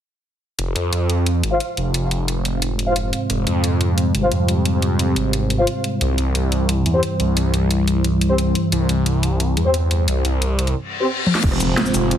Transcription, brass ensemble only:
1.52 1.59 F4 medium
1.52 1.59 C5 medium
1.52 1.59 F5 medium
2.87 2.94 F4 medium
2.87 2.94 C5 medium
2.87 2.94 F5 medium
4.23 4.30 F4 medium
4.23 4.30 C5 medium
4.23 4.30 F5 medium
5.59 5.66 F4 medium
5.59 5.66 C5 medium
5.59 5.66 F5 medium
6.94 7.01 C4 medium
6.94 7.01 G4 medium
6.94 7.01 C5 medium
8.30 8.37 C4 medium
8.30 8.37 G4 medium
8.30 8.37 C5 medium
9.65 9.72 C4 medium
9.65 9.72 G4 medium
9.65 9.72 C5 medium
11.01 11.08 C4 medium
11.01 11.08 G4 medium
11.01 11.08 C5 medium

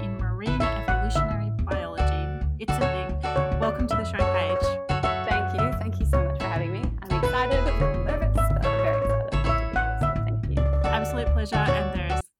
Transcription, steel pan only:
0.00 0.28 C#5 medium
0.60 0.86 E5 medium
0.88 1.16 F#5 medium
1.15 1.72 E5 medium
1.71 2.50 D5 medium
2.81 3.35 C#5 medium
3.36 3.65 C#5 medium
3.62 3.92 D5 medium
3.91 4.20 E5 medium
4.19 4.26 C#5 medium
4.27 4.33 C#5 medium
4.34 4.40 C#5 medium
4.41 4.48 C#5 medium
4.49 4.55 C#5 medium
4.56 4.63 C#5 medium
4.64 4.71 C#5 medium
5.04 5.32 E5 medium
5.31 5.59 F#5 medium
5.58 6.10 E5 medium
6.13 6.92 C#5 medium
7.23 7.75 B4 medium
7.81 8.09 C#5 medium
8.09 8.37 D5 medium
8.38 8.65 E5 medium
8.65 8.71 C#5 medium
8.73 8.78 C#5 medium
8.79 8.85 C#5 medium
8.87 8.92 C#5 medium
8.93 9.00 C#5 medium
9.02 9.08 C#5 medium
9.10 9.15 C#5 medium
9.49 9.76 E5 medium
9.76 9.88 F#5 medium
10.03 10.59 E5 medium
10.57 10.64 D5 medium
10.66 10.72 D5 soft
10.73 10.79 D5 medium
10.81 10.86 D5 soft
10.87 10.94 D5 soft
10.97 11.01 D5 soft
11.02 11.09 D5 soft
11.10 11.17 D5 soft
11.18 11.25 D5 medium
11.26 11.32 D5 soft
11.68 12.20 C#5 medium

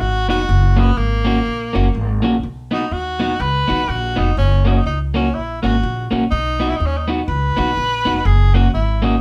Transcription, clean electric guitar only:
0.29 0.41 B3 medium
0.29 0.41 D#4 medium
0.29 0.42 F#4 medium
0.76 0.89 A#3 medium
0.76 0.89 C#4 medium
0.76 0.90 F#4 medium
1.25 1.38 A#3 loud
1.25 1.38 C#4 loud
1.25 1.39 F#4 loud
1.73 1.86 A#3 medium
1.73 1.87 C#4 medium
1.73 1.87 F#4 medium
2.22 2.35 A#3 medium
2.22 2.35 C#4 medium
2.22 2.36 F#4 medium
2.71 2.84 B3 medium
2.71 2.84 D#4 medium
2.71 2.85 F#4 medium
3.20 3.32 B3 loud
3.20 3.33 D#4 loud
3.20 3.33 F#4 loud
3.68 3.80 B3 medium
3.68 3.81 D#4 medium
3.68 3.81 F#4 medium
4.16 4.29 B3 medium
4.16 4.29 D#4 medium
4.16 4.30 F#4 medium
4.65 4.78 A#3 medium
4.65 4.78 C#4 medium
4.65 4.79 F#4 medium
5.14 5.27 A#3 medium
5.14 5.27 C#4 loud
5.14 5.28 F#4 medium
5.63 5.75 A#3 medium
5.63 5.76 C#4 medium
5.63 5.76 F#4 medium
6.11 6.23 A#3 medium
6.11 6.24 C#4 medium
6.11 6.24 F#4 medium
6.60 6.72 B3 medium
6.60 6.73 D#4 medium
6.60 6.73 F#4 medium
7.08 7.20 B3 medium
7.08 7.21 D#4 medium
7.08 7.21 F#4 medium
7.57 7.69 B3 medium
7.57 7.70 D#4 medium
7.57 7.70 F#4 loud
8.05 8.18 B3 medium
8.05 8.18 D#4 medium
8.05 8.19 F#4 medium
8.54 8.66 A#3 medium
8.54 8.67 C#4 medium
8.54 8.67 F#4 medium
9.02 9.15 A#3 loud
9.02 9.15 C#4 loud
9.02 9.15 F#4 loud

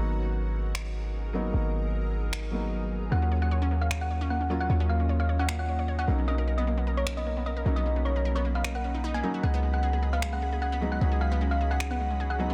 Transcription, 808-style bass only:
0.00 1.52 G#1 medium
1.54 3.10 G#1 medium
3.12 4.68 D#2 medium
4.70 6.06 D#2 medium
6.08 7.64 B1 medium
7.66 9.22 B1 medium
9.43 10.99 C#2 medium
11.01 12.54 C#2 medium

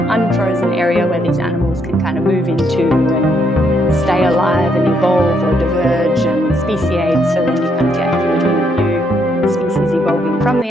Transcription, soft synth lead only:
0.00 0.32 F5 loud
0.30 0.64 D5 loud
0.63 1.28 C5 medium
2.59 2.93 A#4 medium
2.91 3.91 C5 loud
3.89 4.23 D5 loud
4.22 4.88 D#5 loud
4.87 5.53 D5 loud
5.52 6.51 C5 loud
6.50 6.82 D5 loud
6.82 7.82 D#5 loud
7.80 8.80 D5 loud
8.78 9.45 C5 loud
9.43 10.62 B4 loud

